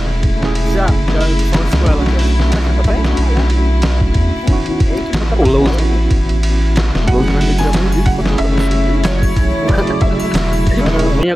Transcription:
0.00 0.86 E1 loud
0.00 0.35 A3 loud
0.00 0.37 C#4 medium
0.00 0.38 E4 medium
0.00 7.07 E4 medium
0.00 0.40 G#4 medium
0.23 kick medium
0.23 ride medium
0.36 1.80 A3 medium
0.36 1.82 C#4 medium
0.42 1.84 E4 medium
0.42 1.85 G#4 medium
0.42 snare medium
0.55 ride medium
0.88 1.69 F#1 medium
0.88 kick medium
0.88 ride medium
1.08 snare soft
1.21 open hi-hat medium
1.39 ride medium
1.53 snare loud
1.53 ride medium
1.72 1.85 C#2 medium
1.72 snare loud
1.72 ride medium
1.81 2.96 A3 medium
1.81 2.98 C#4 medium
1.86 3.14 B1 loud
1.86 2.99 D4 medium
1.86 kick loud
1.86 ride medium
1.91 3.00 F#4 loud
2.06 snare soft
2.19 open hi-hat medium
2.39 snare soft
2.52 snare loud
2.52 ride loud
2.84 kick medium
2.84 ride medium
2.99 4.42 A3 medium
2.99 4.44 C#4 medium
3.04 4.45 D4 medium
3.04 4.47 F#4 loud
3.04 snare medium
3.17 4.13 B1 medium
3.17 ride medium
3.37 snare medium
3.50 ride medium
3.82 snare loud
3.82 ride medium
4.01 kick medium
4.14 4.31 E2 loud
4.14 kick medium
4.14 ride medium
4.43 5.57 B3 medium
4.43 5.59 C#4 medium
4.47 5.60 E4 medium
4.47 kick loud
4.47 ride medium
4.53 5.62 F#4 loud
4.66 ride soft
4.80 kick loud
4.80 ride medium
5.13 6.08 A1 medium
5.13 snare loud
5.13 ride loud
5.45 kick loud
5.45 ride medium
5.59 7.03 B3 medium
5.59 7.04 C#4 medium
5.65 7.06 E4 medium
5.65 7.08 F#4 medium
5.65 snare medium
5.78 ride medium
6.10 6.91 A1 loud
6.10 kick medium
6.10 ride medium
6.29 ride soft
6.43 ride medium
6.76 snare loud
6.76 ride medium
6.95 7.07 E1 medium
6.95 snare medium
7.04 8.18 A3 medium
7.04 8.19 C#4 medium
7.04 7.61 F#5 loud
7.04 11.23 C#6 medium
7.08 8.36 F#1 loud
7.08 8.36 F#3 loud
7.08 11.23 E4 medium
7.08 8.21 E4 medium
7.08 kick loud
7.08 ride medium
7.12 8.22 G#4 loud
7.28 snare soft
7.41 open hi-hat medium
7.58 8.07 G#5 loud
7.58 snare soft
7.58 triangle medium
7.73 snare loud
7.73 ride loud
7.73 maracas medium
7.92 triangle medium
8.06 8.13 F#5 loud
8.06 kick loud
8.06 ride medium
8.20 9.63 A3 medium
8.20 9.65 C#4 medium
8.26 9.67 E4 medium
8.26 9.68 G#4 loud
8.26 snare medium
8.38 9.34 F#1 medium
8.38 9.01 C#4 medium
8.38 9.06 E5 loud
8.38 ride medium
8.58 snare medium
8.71 ride medium
9.03 9.34 F#3 loud
9.03 9.71 C#5 medium
9.03 snare loud
9.03 ride medium
9.03 maracas medium
9.22 kick medium
9.22 triangle medium
9.36 9.53 B1 medium
9.36 9.66 E3 medium
9.36 kick medium
9.36 ride medium
9.64 10.80 C#3 medium
9.64 10.79 A3 medium
9.64 9.99 D5 loud
9.69 10.97 F#3 loud
9.69 10.82 E4 medium
9.69 kick loud
9.69 ride medium
9.73 10.83 G#4 loud
9.87 ride soft
10.01 10.63 E5 loud
10.01 kick loud
10.01 ride medium
10.20 triangle medium
10.34 11.23 E1 loud
10.34 snare loud
10.34 ride medium
10.34 maracas medium
10.53 triangle medium
10.67 kick loud
10.67 ride medium
10.81 11.23 A3 medium
10.81 11.23 C#4 medium
10.86 11.23 E4 medium
10.86 11.23 G#4 loud
10.86 snare medium
10.99 11.23 C#4 medium
10.99 ride medium

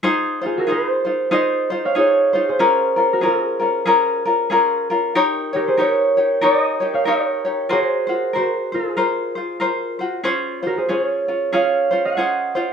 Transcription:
0.03 0.42 D#4 medium
0.03 0.41 F4 medium
0.03 0.43 G#4 medium
0.03 0.40 C5 medium
0.41 0.67 D#4 soft
0.41 0.67 F4 soft
0.41 0.67 C5 soft
0.46 0.63 F4 medium
0.46 0.70 G#4 medium
0.57 0.63 F#4 medium
0.57 0.65 A#4 medium
0.67 1.05 D#4 medium
0.67 1.05 F4 medium
0.67 1.06 G#4 medium
0.67 1.03 C5 medium
0.71 1.98 G#4 medium
0.71 1.33 C5 medium
1.05 1.30 D#4 soft
1.05 1.30 F4 soft
1.05 1.31 C5 soft
1.31 1.70 D#4 medium
1.31 1.71 F4 medium
1.31 1.70 G#4 medium
1.31 1.69 C5 medium
1.31 1.91 C5 medium
1.31 3.12 D#5 medium
1.70 1.95 D#4 soft
1.70 1.95 F4 soft
1.70 1.96 C5 soft
1.85 1.98 C#5 medium
1.85 3.19 F5 medium
1.95 2.34 D#4 medium
1.95 2.34 F4 medium
1.95 2.34 G#4 medium
1.95 2.48 G#4 medium
1.95 2.55 C#5 medium
2.33 2.59 D#4 soft
2.33 2.59 F4 soft
2.33 2.59 C5 soft
2.49 3.26 G#4 medium
2.49 4.47 C5 medium
2.59 2.97 C#4 medium
2.59 2.96 F4 medium
2.59 2.98 G#4 medium
2.59 2.95 A#4 medium
2.96 3.21 C#4 soft
2.96 3.22 F4 soft
2.96 3.22 A#4 soft
3.13 3.19 F#4 medium
3.13 3.19 A#4 medium
3.21 3.61 C#4 medium
3.21 3.59 F4 medium
3.21 3.61 G#4 medium
3.21 3.58 A#4 medium
3.26 5.79 F4 soft
3.26 5.53 G#4 medium
3.60 3.85 C#4 soft
3.60 3.85 F4 soft
3.60 3.86 A#4 soft
3.86 4.26 C#4 medium
3.86 4.26 F4 medium
3.86 4.25 G#4 medium
3.86 4.24 A#4 medium
4.25 4.50 C#4 soft
4.25 4.51 F4 soft
4.25 4.51 A#4 medium
4.50 4.90 C#4 medium
4.50 4.90 F4 medium
4.50 4.89 G#4 medium
4.50 4.89 A#4 medium
4.90 5.15 C#4 soft
4.90 5.15 F4 soft
4.90 5.14 A#4 medium
5.15 5.54 D#4 medium
5.15 5.53 G4 medium
5.15 5.54 A#4 medium
5.15 5.52 C#5 medium
5.53 5.77 D#4 soft
5.53 5.77 G4 soft
5.53 5.74 G4 medium
5.53 5.82 A#4 medium
5.53 5.78 C#5 soft
5.68 5.74 G#4 medium
5.68 5.74 C5 medium
5.77 6.17 D#4 medium
5.77 6.17 G4 medium
5.77 6.17 A#4 soft
5.77 6.16 C#5 medium
5.77 6.93 C#5 medium
5.83 6.44 A#4 medium
6.17 6.41 D#4 soft
6.17 6.41 G4 soft
6.17 6.42 C#5 soft
6.41 6.81 D#4 medium
6.41 6.80 G4 medium
6.41 6.81 A#4 medium
6.41 7.07 A#4 medium
6.41 6.79 C#5 medium
6.41 6.61 D5 loud
6.61 8.22 D#5 loud
6.80 7.05 D#4 soft
6.80 7.06 G4 soft
6.80 7.06 C#5 soft
6.94 7.00 C#5 medium
6.94 7.00 F5 loud
7.05 7.45 D#4 medium
7.05 7.45 G4 medium
7.05 7.45 A#4 medium
7.05 8.36 A#4 medium
7.05 7.44 C#5 medium
7.05 7.73 C#5 medium
7.45 7.69 D#4 soft
7.45 7.70 G4 soft
7.45 7.70 C#5 soft
7.69 8.08 F4 medium
7.69 8.08 F#4 medium
7.69 8.74 G#4 medium
7.69 8.06 A#4 medium
7.69 8.06 C5 medium
7.69 7.84 C#5 medium
7.84 9.71 C5 medium
8.07 8.34 F4 soft
8.07 8.33 F#4 soft
8.07 8.33 C5 medium
8.33 8.73 F#4 medium
8.33 8.46 F#4 medium
8.33 8.72 A#4 soft
8.33 8.47 A#4 medium
8.33 8.71 C5 medium
8.72 10.72 F4 medium
8.72 8.96 F4 soft
8.72 10.77 G#4 medium
8.72 8.96 C5 soft
8.97 9.36 F4 medium
8.97 9.36 A#4 medium
8.97 9.34 C5 medium
9.35 9.60 F4 soft
9.35 9.60 C5 soft
9.60 10.00 F4 medium
9.60 9.99 A#4 medium
9.60 9.98 C5 medium
9.99 10.23 F4 soft
9.99 10.24 F#4 soft
9.99 10.23 C5 medium
10.24 10.62 C#4 medium
10.24 10.62 F4 medium
10.24 10.63 G#4 medium
10.24 10.61 C5 medium
10.62 10.88 C#4 soft
10.62 10.88 F4 soft
10.62 10.72 F#4 medium
10.62 10.88 C5 soft
10.67 10.73 A#4 medium
10.78 10.89 G#4 medium
10.78 10.90 C5 medium
10.89 11.28 C#4 medium
10.89 11.27 F4 medium
10.89 11.27 G#4 soft
10.89 12.73 G#4 medium
10.89 11.01 C5 medium
11.01 11.54 C#5 medium
11.28 11.52 C#4 soft
11.28 11.52 F4 soft
11.53 11.91 C#4 medium
11.53 11.91 F4 medium
11.53 11.91 G#4 medium
11.53 12.73 C#5 medium
11.53 12.12 F5 loud
11.91 12.17 C#4 soft
11.91 12.17 F4 soft
11.91 12.16 C5 soft
12.05 12.73 D#5 medium
12.05 12.73 F#5 medium
12.17 12.56 C#4 medium
12.17 12.55 F4 medium
12.17 12.55 G#4 medium
12.17 12.54 C5 medium
12.55 12.73 C#4 soft
12.55 12.73 F4 medium
12.55 12.73 C5 soft

